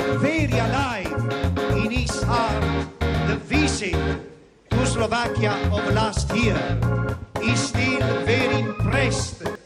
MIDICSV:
0, 0, Header, 1, 7, 480
1, 0, Start_track
1, 0, Tempo, 525394
1, 474, Time_signature, 4, 2, 24, 8
1, 8729, End_track
2, 0, Start_track
2, 0, Title_t, "Overdriven electric guitar"
2, 0, Program_c, 0, 29
2, 0, Note_on_c, 0, 61, 83
2, 0, Note_on_c, 0, 68, 82
2, 0, Note_on_c, 0, 72, 87
2, 2, Note_on_c, 0, 77, 87
2, 110, Note_off_c, 0, 61, 0
2, 112, Note_off_c, 0, 68, 0
2, 114, Note_off_c, 0, 72, 0
2, 115, Note_off_c, 0, 77, 0
2, 476, Note_on_c, 0, 61, 84
2, 481, Note_on_c, 0, 68, 90
2, 486, Note_on_c, 0, 72, 90
2, 488, Note_on_c, 0, 77, 100
2, 658, Note_off_c, 0, 61, 0
2, 660, Note_off_c, 0, 68, 0
2, 662, Note_off_c, 0, 72, 0
2, 664, Note_off_c, 0, 77, 0
2, 1197, Note_on_c, 0, 61, 100
2, 1198, Note_on_c, 0, 68, 96
2, 1203, Note_on_c, 0, 72, 91
2, 1204, Note_on_c, 0, 77, 96
2, 1313, Note_off_c, 0, 61, 0
2, 1313, Note_off_c, 0, 68, 0
2, 1316, Note_off_c, 0, 72, 0
2, 1316, Note_off_c, 0, 77, 0
2, 1434, Note_on_c, 0, 61, 84
2, 1442, Note_on_c, 0, 68, 81
2, 1444, Note_on_c, 0, 72, 84
2, 1446, Note_on_c, 0, 77, 95
2, 1551, Note_off_c, 0, 61, 0
2, 1555, Note_off_c, 0, 68, 0
2, 1556, Note_off_c, 0, 72, 0
2, 1558, Note_off_c, 0, 77, 0
2, 2153, Note_on_c, 0, 61, 89
2, 2153, Note_on_c, 0, 68, 79
2, 2159, Note_on_c, 0, 72, 90
2, 2162, Note_on_c, 0, 77, 94
2, 2336, Note_off_c, 0, 61, 0
2, 2336, Note_off_c, 0, 68, 0
2, 2339, Note_off_c, 0, 72, 0
2, 2341, Note_off_c, 0, 77, 0
2, 2391, Note_on_c, 0, 77, 98
2, 2393, Note_on_c, 0, 70, 110
2, 2398, Note_on_c, 0, 67, 103
2, 2401, Note_on_c, 0, 61, 106
2, 2556, Note_off_c, 0, 77, 0
2, 2557, Note_off_c, 0, 70, 0
2, 2560, Note_off_c, 0, 67, 0
2, 2562, Note_off_c, 0, 61, 0
2, 2753, Note_on_c, 0, 70, 96
2, 2753, Note_on_c, 0, 77, 96
2, 2760, Note_on_c, 0, 67, 105
2, 2761, Note_on_c, 0, 61, 95
2, 2856, Note_off_c, 0, 70, 0
2, 2856, Note_off_c, 0, 77, 0
2, 2860, Note_off_c, 0, 67, 0
2, 2861, Note_off_c, 0, 61, 0
2, 2871, Note_on_c, 0, 77, 95
2, 2876, Note_on_c, 0, 67, 88
2, 2877, Note_on_c, 0, 70, 90
2, 2881, Note_on_c, 0, 61, 97
2, 3036, Note_off_c, 0, 77, 0
2, 3039, Note_off_c, 0, 67, 0
2, 3039, Note_off_c, 0, 70, 0
2, 3042, Note_off_c, 0, 61, 0
2, 3230, Note_on_c, 0, 77, 96
2, 3238, Note_on_c, 0, 70, 99
2, 3239, Note_on_c, 0, 67, 104
2, 3243, Note_on_c, 0, 61, 100
2, 3396, Note_off_c, 0, 77, 0
2, 3400, Note_off_c, 0, 70, 0
2, 3401, Note_off_c, 0, 67, 0
2, 3403, Note_off_c, 0, 61, 0
2, 3593, Note_on_c, 0, 77, 89
2, 3600, Note_on_c, 0, 70, 93
2, 3602, Note_on_c, 0, 67, 93
2, 3606, Note_on_c, 0, 61, 96
2, 3757, Note_off_c, 0, 77, 0
2, 3761, Note_off_c, 0, 70, 0
2, 3762, Note_off_c, 0, 67, 0
2, 3765, Note_off_c, 0, 61, 0
2, 4309, Note_on_c, 0, 61, 70
2, 4314, Note_on_c, 0, 68, 81
2, 4314, Note_on_c, 0, 72, 94
2, 4318, Note_on_c, 0, 77, 88
2, 4429, Note_off_c, 0, 61, 0
2, 4432, Note_off_c, 0, 68, 0
2, 4432, Note_off_c, 0, 72, 0
2, 4434, Note_off_c, 0, 77, 0
2, 5036, Note_on_c, 0, 61, 101
2, 5038, Note_on_c, 0, 68, 90
2, 5042, Note_on_c, 0, 72, 94
2, 5044, Note_on_c, 0, 77, 91
2, 5153, Note_off_c, 0, 61, 0
2, 5154, Note_off_c, 0, 68, 0
2, 5156, Note_off_c, 0, 72, 0
2, 5157, Note_off_c, 0, 77, 0
2, 5277, Note_on_c, 0, 61, 90
2, 5283, Note_on_c, 0, 68, 89
2, 5287, Note_on_c, 0, 72, 88
2, 5288, Note_on_c, 0, 77, 103
2, 5393, Note_off_c, 0, 61, 0
2, 5396, Note_off_c, 0, 68, 0
2, 5398, Note_off_c, 0, 72, 0
2, 5399, Note_off_c, 0, 77, 0
2, 5992, Note_on_c, 0, 61, 89
2, 5998, Note_on_c, 0, 68, 92
2, 5999, Note_on_c, 0, 72, 98
2, 6002, Note_on_c, 0, 77, 104
2, 6111, Note_off_c, 0, 61, 0
2, 6113, Note_off_c, 0, 68, 0
2, 6114, Note_off_c, 0, 72, 0
2, 6116, Note_off_c, 0, 77, 0
2, 6837, Note_on_c, 0, 77, 80
2, 6841, Note_on_c, 0, 72, 84
2, 6845, Note_on_c, 0, 68, 77
2, 6847, Note_on_c, 0, 61, 67
2, 6953, Note_off_c, 0, 77, 0
2, 6955, Note_off_c, 0, 72, 0
2, 6957, Note_off_c, 0, 68, 0
2, 6958, Note_off_c, 0, 61, 0
2, 7082, Note_on_c, 0, 77, 65
2, 7086, Note_on_c, 0, 72, 57
2, 7088, Note_on_c, 0, 68, 52
2, 7092, Note_on_c, 0, 61, 53
2, 7170, Note_off_c, 0, 77, 0
2, 7172, Note_off_c, 0, 72, 0
2, 7173, Note_off_c, 0, 68, 0
2, 7175, Note_off_c, 0, 61, 0
2, 7318, Note_on_c, 0, 77, 80
2, 7322, Note_on_c, 0, 72, 77
2, 7325, Note_on_c, 0, 68, 72
2, 7328, Note_on_c, 0, 61, 65
2, 7499, Note_off_c, 0, 77, 0
2, 7501, Note_off_c, 0, 72, 0
2, 7502, Note_off_c, 0, 68, 0
2, 7503, Note_off_c, 0, 61, 0
2, 7555, Note_on_c, 0, 77, 72
2, 7562, Note_on_c, 0, 72, 68
2, 7565, Note_on_c, 0, 68, 58
2, 7568, Note_on_c, 0, 61, 53
2, 7646, Note_off_c, 0, 77, 0
2, 7650, Note_off_c, 0, 72, 0
2, 7651, Note_off_c, 0, 68, 0
2, 7653, Note_off_c, 0, 61, 0
2, 7678, Note_on_c, 0, 61, 81
2, 7684, Note_on_c, 0, 68, 101
2, 7686, Note_on_c, 0, 77, 99
2, 7687, Note_on_c, 0, 72, 99
2, 7793, Note_off_c, 0, 61, 0
2, 7796, Note_off_c, 0, 68, 0
2, 7797, Note_off_c, 0, 77, 0
2, 7798, Note_off_c, 0, 72, 0
2, 8157, Note_on_c, 0, 61, 86
2, 8161, Note_on_c, 0, 68, 78
2, 8164, Note_on_c, 0, 77, 98
2, 8165, Note_on_c, 0, 72, 98
2, 8273, Note_off_c, 0, 61, 0
2, 8275, Note_off_c, 0, 68, 0
2, 8276, Note_off_c, 0, 72, 0
2, 8276, Note_off_c, 0, 77, 0
2, 8729, End_track
3, 0, Start_track
3, 0, Title_t, "Tonewheel organ"
3, 0, Program_c, 1, 16
3, 0, Note_on_c, 1, 56, 91
3, 0, Note_on_c, 1, 60, 82
3, 0, Note_on_c, 1, 61, 97
3, 0, Note_on_c, 1, 65, 115
3, 274, Note_off_c, 1, 56, 0
3, 274, Note_off_c, 1, 60, 0
3, 276, Note_off_c, 1, 61, 0
3, 277, Note_off_c, 1, 65, 0
3, 468, Note_on_c, 1, 56, 90
3, 472, Note_on_c, 1, 60, 75
3, 474, Note_on_c, 1, 61, 77
3, 475, Note_on_c, 1, 67, 89
3, 754, Note_off_c, 1, 56, 0
3, 755, Note_off_c, 1, 60, 0
3, 756, Note_off_c, 1, 61, 0
3, 757, Note_off_c, 1, 67, 0
3, 951, Note_on_c, 1, 56, 93
3, 953, Note_on_c, 1, 60, 81
3, 954, Note_on_c, 1, 61, 71
3, 955, Note_on_c, 1, 65, 96
3, 1235, Note_off_c, 1, 56, 0
3, 1236, Note_off_c, 1, 60, 0
3, 1237, Note_off_c, 1, 61, 0
3, 1237, Note_off_c, 1, 65, 0
3, 1430, Note_on_c, 1, 56, 95
3, 1432, Note_on_c, 1, 60, 84
3, 1434, Note_on_c, 1, 61, 90
3, 1437, Note_on_c, 1, 65, 114
3, 1715, Note_off_c, 1, 56, 0
3, 1716, Note_off_c, 1, 60, 0
3, 1717, Note_off_c, 1, 61, 0
3, 1718, Note_off_c, 1, 65, 0
3, 1911, Note_on_c, 1, 56, 85
3, 1913, Note_on_c, 1, 60, 83
3, 1915, Note_on_c, 1, 61, 84
3, 1919, Note_on_c, 1, 65, 94
3, 2196, Note_off_c, 1, 56, 0
3, 2197, Note_off_c, 1, 60, 0
3, 2197, Note_off_c, 1, 61, 0
3, 2199, Note_off_c, 1, 65, 0
3, 2390, Note_on_c, 1, 55, 95
3, 2393, Note_on_c, 1, 58, 98
3, 2395, Note_on_c, 1, 61, 106
3, 2399, Note_on_c, 1, 65, 91
3, 2555, Note_off_c, 1, 55, 0
3, 2557, Note_off_c, 1, 58, 0
3, 2558, Note_off_c, 1, 61, 0
3, 2560, Note_off_c, 1, 65, 0
3, 2751, Note_on_c, 1, 55, 99
3, 2752, Note_on_c, 1, 58, 96
3, 2754, Note_on_c, 1, 61, 98
3, 2757, Note_on_c, 1, 65, 100
3, 2855, Note_off_c, 1, 55, 0
3, 2856, Note_off_c, 1, 58, 0
3, 2857, Note_off_c, 1, 61, 0
3, 2858, Note_off_c, 1, 65, 0
3, 2873, Note_on_c, 1, 55, 105
3, 2875, Note_on_c, 1, 58, 101
3, 2877, Note_on_c, 1, 61, 92
3, 2879, Note_on_c, 1, 65, 100
3, 3037, Note_off_c, 1, 55, 0
3, 3038, Note_off_c, 1, 58, 0
3, 3039, Note_off_c, 1, 61, 0
3, 3040, Note_off_c, 1, 65, 0
3, 3234, Note_on_c, 1, 58, 89
3, 3235, Note_on_c, 1, 55, 97
3, 3237, Note_on_c, 1, 61, 97
3, 3239, Note_on_c, 1, 67, 95
3, 3398, Note_off_c, 1, 55, 0
3, 3398, Note_off_c, 1, 58, 0
3, 3400, Note_off_c, 1, 61, 0
3, 3401, Note_off_c, 1, 67, 0
3, 3590, Note_on_c, 1, 55, 108
3, 3593, Note_on_c, 1, 58, 117
3, 3595, Note_on_c, 1, 61, 117
3, 3597, Note_on_c, 1, 67, 109
3, 3756, Note_off_c, 1, 55, 0
3, 3757, Note_off_c, 1, 58, 0
3, 3759, Note_off_c, 1, 61, 0
3, 3760, Note_off_c, 1, 67, 0
3, 4310, Note_on_c, 1, 56, 81
3, 4313, Note_on_c, 1, 60, 82
3, 4314, Note_on_c, 1, 61, 74
3, 4318, Note_on_c, 1, 65, 96
3, 4595, Note_off_c, 1, 56, 0
3, 4597, Note_off_c, 1, 60, 0
3, 4597, Note_off_c, 1, 61, 0
3, 4599, Note_off_c, 1, 65, 0
3, 4787, Note_on_c, 1, 56, 88
3, 4788, Note_on_c, 1, 60, 83
3, 4791, Note_on_c, 1, 61, 85
3, 4794, Note_on_c, 1, 68, 88
3, 5074, Note_off_c, 1, 56, 0
3, 5074, Note_off_c, 1, 60, 0
3, 5076, Note_off_c, 1, 61, 0
3, 5077, Note_off_c, 1, 68, 0
3, 5267, Note_on_c, 1, 56, 100
3, 5269, Note_on_c, 1, 60, 95
3, 5271, Note_on_c, 1, 61, 95
3, 5275, Note_on_c, 1, 65, 105
3, 5553, Note_off_c, 1, 56, 0
3, 5554, Note_off_c, 1, 60, 0
3, 5555, Note_off_c, 1, 61, 0
3, 5558, Note_off_c, 1, 65, 0
3, 5752, Note_on_c, 1, 56, 97
3, 5752, Note_on_c, 1, 60, 82
3, 5754, Note_on_c, 1, 61, 87
3, 5759, Note_on_c, 1, 65, 104
3, 6036, Note_off_c, 1, 56, 0
3, 6036, Note_off_c, 1, 60, 0
3, 6037, Note_off_c, 1, 61, 0
3, 6040, Note_off_c, 1, 65, 0
3, 6228, Note_on_c, 1, 56, 86
3, 6231, Note_on_c, 1, 60, 87
3, 6234, Note_on_c, 1, 61, 77
3, 6235, Note_on_c, 1, 65, 88
3, 6514, Note_off_c, 1, 56, 0
3, 6515, Note_off_c, 1, 60, 0
3, 6517, Note_off_c, 1, 61, 0
3, 6517, Note_off_c, 1, 65, 0
3, 6715, Note_on_c, 1, 56, 91
3, 6718, Note_on_c, 1, 60, 89
3, 6718, Note_on_c, 1, 61, 80
3, 6721, Note_on_c, 1, 65, 93
3, 6997, Note_off_c, 1, 56, 0
3, 6998, Note_off_c, 1, 60, 0
3, 6999, Note_off_c, 1, 61, 0
3, 7000, Note_off_c, 1, 65, 0
3, 7192, Note_on_c, 1, 56, 96
3, 7193, Note_on_c, 1, 60, 100
3, 7196, Note_on_c, 1, 61, 93
3, 7198, Note_on_c, 1, 65, 121
3, 7433, Note_on_c, 1, 68, 85
3, 7476, Note_off_c, 1, 56, 0
3, 7476, Note_off_c, 1, 60, 0
3, 7478, Note_off_c, 1, 61, 0
3, 7479, Note_off_c, 1, 65, 0
3, 7657, Note_off_c, 1, 68, 0
3, 7670, Note_on_c, 1, 56, 111
3, 7671, Note_on_c, 1, 60, 91
3, 7673, Note_on_c, 1, 61, 86
3, 7673, Note_on_c, 1, 72, 79
3, 7676, Note_on_c, 1, 68, 116
3, 7897, Note_off_c, 1, 72, 0
3, 7914, Note_on_c, 1, 75, 79
3, 7955, Note_off_c, 1, 56, 0
3, 7955, Note_off_c, 1, 60, 0
3, 7956, Note_off_c, 1, 61, 0
3, 7957, Note_off_c, 1, 68, 0
3, 8137, Note_off_c, 1, 75, 0
3, 8148, Note_on_c, 1, 56, 88
3, 8150, Note_on_c, 1, 60, 88
3, 8151, Note_on_c, 1, 61, 75
3, 8154, Note_on_c, 1, 67, 96
3, 8434, Note_off_c, 1, 56, 0
3, 8435, Note_off_c, 1, 60, 0
3, 8435, Note_off_c, 1, 61, 0
3, 8436, Note_off_c, 1, 67, 0
3, 8630, Note_on_c, 1, 56, 92
3, 8633, Note_on_c, 1, 60, 81
3, 8634, Note_on_c, 1, 61, 89
3, 8636, Note_on_c, 1, 68, 93
3, 8729, Note_off_c, 1, 56, 0
3, 8729, Note_off_c, 1, 60, 0
3, 8729, Note_off_c, 1, 61, 0
3, 8729, Note_off_c, 1, 68, 0
3, 8729, End_track
4, 0, Start_track
4, 0, Title_t, "Picked electric bass"
4, 0, Program_c, 2, 34
4, 111, Note_on_c, 2, 46, 99
4, 202, Note_off_c, 2, 46, 0
4, 352, Note_on_c, 2, 33, 93
4, 443, Note_off_c, 2, 33, 0
4, 474, Note_on_c, 2, 34, 102
4, 655, Note_off_c, 2, 34, 0
4, 1072, Note_on_c, 2, 46, 89
4, 1163, Note_off_c, 2, 46, 0
4, 1312, Note_on_c, 2, 41, 80
4, 1403, Note_off_c, 2, 41, 0
4, 1553, Note_on_c, 2, 34, 76
4, 1644, Note_off_c, 2, 34, 0
4, 1793, Note_on_c, 2, 37, 85
4, 1884, Note_off_c, 2, 37, 0
4, 2031, Note_on_c, 2, 34, 90
4, 2123, Note_off_c, 2, 34, 0
4, 2272, Note_on_c, 2, 38, 81
4, 2386, Note_off_c, 2, 38, 0
4, 2392, Note_on_c, 2, 39, 102
4, 2557, Note_off_c, 2, 39, 0
4, 2752, Note_on_c, 2, 39, 99
4, 2855, Note_off_c, 2, 39, 0
4, 2873, Note_on_c, 2, 39, 107
4, 3037, Note_off_c, 2, 39, 0
4, 3231, Note_on_c, 2, 39, 93
4, 3396, Note_off_c, 2, 39, 0
4, 3593, Note_on_c, 2, 39, 96
4, 3757, Note_off_c, 2, 39, 0
4, 4315, Note_on_c, 2, 34, 103
4, 4495, Note_off_c, 2, 34, 0
4, 4905, Note_on_c, 2, 46, 104
4, 4999, Note_off_c, 2, 46, 0
4, 5155, Note_on_c, 2, 41, 84
4, 5245, Note_off_c, 2, 41, 0
4, 5395, Note_on_c, 2, 34, 95
4, 5485, Note_off_c, 2, 34, 0
4, 5634, Note_on_c, 2, 37, 100
4, 5725, Note_off_c, 2, 37, 0
4, 5875, Note_on_c, 2, 34, 89
4, 5965, Note_off_c, 2, 34, 0
4, 6114, Note_on_c, 2, 33, 90
4, 6204, Note_off_c, 2, 33, 0
4, 6235, Note_on_c, 2, 34, 110
4, 6415, Note_off_c, 2, 34, 0
4, 6837, Note_on_c, 2, 46, 98
4, 6926, Note_off_c, 2, 46, 0
4, 7076, Note_on_c, 2, 44, 87
4, 7165, Note_off_c, 2, 44, 0
4, 7315, Note_on_c, 2, 46, 94
4, 7405, Note_off_c, 2, 46, 0
4, 7553, Note_on_c, 2, 44, 92
4, 7644, Note_off_c, 2, 44, 0
4, 7793, Note_on_c, 2, 46, 103
4, 7883, Note_off_c, 2, 46, 0
4, 8035, Note_on_c, 2, 33, 79
4, 8125, Note_off_c, 2, 33, 0
4, 8155, Note_on_c, 2, 34, 101
4, 8335, Note_off_c, 2, 34, 0
4, 8729, End_track
5, 0, Start_track
5, 0, Title_t, "Cajon"
5, 0, Note_on_c, 9, 38, 104
5, 88, Note_off_c, 9, 38, 0
5, 233, Note_on_c, 9, 38, 38
5, 325, Note_off_c, 9, 38, 0
5, 353, Note_on_c, 9, 36, 88
5, 444, Note_off_c, 9, 36, 0
5, 474, Note_on_c, 9, 36, 103
5, 566, Note_off_c, 9, 36, 0
5, 714, Note_on_c, 9, 36, 106
5, 805, Note_off_c, 9, 36, 0
5, 963, Note_on_c, 9, 38, 127
5, 1054, Note_off_c, 9, 38, 0
5, 1190, Note_on_c, 9, 38, 41
5, 1281, Note_off_c, 9, 38, 0
5, 1312, Note_on_c, 9, 36, 103
5, 1317, Note_on_c, 9, 38, 39
5, 1404, Note_off_c, 9, 36, 0
5, 1409, Note_off_c, 9, 38, 0
5, 1552, Note_on_c, 9, 36, 108
5, 1644, Note_off_c, 9, 36, 0
5, 1792, Note_on_c, 9, 36, 99
5, 1884, Note_off_c, 9, 36, 0
5, 1912, Note_on_c, 9, 38, 113
5, 2003, Note_off_c, 9, 38, 0
5, 2031, Note_on_c, 9, 36, 93
5, 2034, Note_on_c, 9, 38, 36
5, 2122, Note_off_c, 9, 36, 0
5, 2125, Note_off_c, 9, 38, 0
5, 2392, Note_on_c, 9, 36, 108
5, 2397, Note_on_c, 9, 38, 98
5, 2484, Note_off_c, 9, 36, 0
5, 2488, Note_off_c, 9, 38, 0
5, 2753, Note_on_c, 9, 36, 107
5, 2756, Note_on_c, 9, 38, 97
5, 2844, Note_off_c, 9, 36, 0
5, 2848, Note_off_c, 9, 38, 0
5, 2872, Note_on_c, 9, 36, 111
5, 2876, Note_on_c, 9, 38, 98
5, 2964, Note_off_c, 9, 36, 0
5, 2967, Note_off_c, 9, 38, 0
5, 3232, Note_on_c, 9, 36, 104
5, 3235, Note_on_c, 9, 38, 109
5, 3324, Note_off_c, 9, 36, 0
5, 3326, Note_off_c, 9, 38, 0
5, 3593, Note_on_c, 9, 36, 114
5, 3596, Note_on_c, 9, 38, 124
5, 3684, Note_off_c, 9, 36, 0
5, 3688, Note_off_c, 9, 38, 0
5, 4313, Note_on_c, 9, 36, 122
5, 4405, Note_off_c, 9, 36, 0
5, 4554, Note_on_c, 9, 36, 95
5, 4646, Note_off_c, 9, 36, 0
5, 4804, Note_on_c, 9, 38, 123
5, 4895, Note_off_c, 9, 38, 0
5, 5030, Note_on_c, 9, 38, 45
5, 5121, Note_off_c, 9, 38, 0
5, 5153, Note_on_c, 9, 36, 98
5, 5159, Note_on_c, 9, 38, 38
5, 5244, Note_off_c, 9, 36, 0
5, 5250, Note_off_c, 9, 38, 0
5, 5394, Note_on_c, 9, 36, 106
5, 5485, Note_off_c, 9, 36, 0
5, 5633, Note_on_c, 9, 36, 94
5, 5725, Note_off_c, 9, 36, 0
5, 5755, Note_on_c, 9, 38, 107
5, 5846, Note_off_c, 9, 38, 0
5, 5873, Note_on_c, 9, 36, 92
5, 5879, Note_on_c, 9, 38, 36
5, 5965, Note_off_c, 9, 36, 0
5, 5971, Note_off_c, 9, 38, 0
5, 6235, Note_on_c, 9, 36, 119
5, 6326, Note_off_c, 9, 36, 0
5, 6475, Note_on_c, 9, 36, 106
5, 6566, Note_off_c, 9, 36, 0
5, 6722, Note_on_c, 9, 38, 127
5, 6813, Note_off_c, 9, 38, 0
5, 6951, Note_on_c, 9, 38, 40
5, 7043, Note_off_c, 9, 38, 0
5, 7075, Note_on_c, 9, 36, 110
5, 7080, Note_on_c, 9, 38, 41
5, 7166, Note_off_c, 9, 36, 0
5, 7172, Note_off_c, 9, 38, 0
5, 7200, Note_on_c, 9, 38, 51
5, 7292, Note_off_c, 9, 38, 0
5, 7316, Note_on_c, 9, 36, 91
5, 7407, Note_off_c, 9, 36, 0
5, 7676, Note_on_c, 9, 38, 126
5, 7768, Note_off_c, 9, 38, 0
5, 7914, Note_on_c, 9, 38, 42
5, 8005, Note_off_c, 9, 38, 0
5, 8035, Note_on_c, 9, 36, 84
5, 8127, Note_off_c, 9, 36, 0
5, 8156, Note_on_c, 9, 36, 116
5, 8247, Note_off_c, 9, 36, 0
5, 8396, Note_on_c, 9, 36, 105
5, 8487, Note_off_c, 9, 36, 0
5, 8641, Note_on_c, 9, 38, 127
5, 8729, Note_off_c, 9, 38, 0
5, 8729, End_track
6, 0, Start_track
6, 0, Title_t, "Muted picked electric bass strokes"
6, 829, Note_on_c, 9, 29, 43
6, 920, Note_off_c, 9, 29, 0
6, 952, Note_on_c, 9, 29, 52
6, 1043, Note_off_c, 9, 29, 0
6, 1914, Note_on_c, 9, 29, 47
6, 2006, Note_off_c, 9, 29, 0
6, 4673, Note_on_c, 9, 29, 50
6, 4765, Note_off_c, 9, 29, 0
6, 4790, Note_on_c, 9, 29, 50
6, 4881, Note_off_c, 9, 29, 0
6, 6596, Note_on_c, 9, 29, 44
6, 6687, Note_off_c, 9, 29, 0
6, 6716, Note_on_c, 9, 29, 57
6, 6807, Note_off_c, 9, 29, 0
6, 7199, Note_on_c, 9, 29, 45
6, 7290, Note_off_c, 9, 29, 0
6, 8516, Note_on_c, 9, 29, 46
6, 8607, Note_off_c, 9, 29, 0
6, 8637, Note_on_c, 9, 29, 54
6, 8728, Note_off_c, 9, 29, 0
6, 8729, End_track
7, 0, Start_track
7, 0, Title_t, "Drums"
7, 1, Note_on_c, 9, 82, 77
7, 92, Note_off_c, 9, 82, 0
7, 110, Note_on_c, 9, 82, 53
7, 202, Note_off_c, 9, 82, 0
7, 226, Note_on_c, 9, 82, 55
7, 317, Note_off_c, 9, 82, 0
7, 355, Note_on_c, 9, 82, 63
7, 446, Note_off_c, 9, 82, 0
7, 466, Note_on_c, 9, 82, 96
7, 557, Note_off_c, 9, 82, 0
7, 593, Note_on_c, 9, 82, 66
7, 684, Note_off_c, 9, 82, 0
7, 725, Note_on_c, 9, 82, 60
7, 816, Note_off_c, 9, 82, 0
7, 825, Note_on_c, 9, 82, 51
7, 916, Note_off_c, 9, 82, 0
7, 955, Note_on_c, 9, 82, 86
7, 1047, Note_off_c, 9, 82, 0
7, 1084, Note_on_c, 9, 82, 47
7, 1176, Note_off_c, 9, 82, 0
7, 1194, Note_on_c, 9, 82, 54
7, 1285, Note_off_c, 9, 82, 0
7, 1330, Note_on_c, 9, 82, 49
7, 1421, Note_off_c, 9, 82, 0
7, 1445, Note_on_c, 9, 82, 68
7, 1537, Note_off_c, 9, 82, 0
7, 1563, Note_on_c, 9, 82, 60
7, 1655, Note_off_c, 9, 82, 0
7, 1685, Note_on_c, 9, 82, 60
7, 1777, Note_off_c, 9, 82, 0
7, 1799, Note_on_c, 9, 82, 48
7, 1890, Note_off_c, 9, 82, 0
7, 1918, Note_on_c, 9, 82, 77
7, 2009, Note_off_c, 9, 82, 0
7, 2025, Note_on_c, 9, 82, 53
7, 2116, Note_off_c, 9, 82, 0
7, 2144, Note_on_c, 9, 82, 59
7, 2235, Note_off_c, 9, 82, 0
7, 2273, Note_on_c, 9, 82, 60
7, 2364, Note_off_c, 9, 82, 0
7, 8729, End_track
0, 0, End_of_file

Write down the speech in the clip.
very alive in his heart the visit to Slovakia of last year. is still very impressed